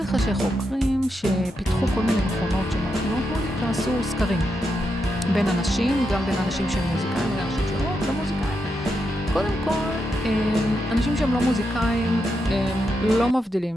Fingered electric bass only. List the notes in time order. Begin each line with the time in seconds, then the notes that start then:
0.09 C2
0.18 A1
0.30 C2
0.51 C2
1.25 C2
1.57 muted fingered electric bass stroke
1.66 F#2
1.87 C2
2.09 G2
2.19 C2
2.31 A1
2.51 D1
2.71 D1
2.93 D1
3.14 D1
3.35 D1
3.56 A1
3.78 D1
4.19 A#1
4.41 A#1
4.61 A#1
4.81 A#1
5.04 A#1
5.24 F2
5.45 A#1
5.67 C2
5.88 C2
6.10 C2
6.31 C2
6.52 C2
6.73 C2
6.93 G2
7.15 A1
7.58 G1
7.79 G1
7.99 G1
8.22 G1
8.43 G1
8.64 D2
8.85 G1
9.28 D1
9.49 D1
9.69 D1
9.91 D1
10.12 D1
10.34 A1
10.55 A1
10.97 A#1
11.19 A#1
11.39 A#1
11.61 A#1
11.82 A#1
12.03 F2
12.24 D2
12.46 C2
12.67 C2
12.87 C2
13.10 C2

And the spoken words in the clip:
לך שחוקרים שפיתחו כל מיני מכונות שמלחינות מוזיקה, עשו סקרים. בין אנשים, גם בין אנשים שהם מוזיקאים וגם אנשים שלא לא מוזיקאים. קודם כל, אמ, אנשים שהם לא מוזיקאים, הם לא מבדילים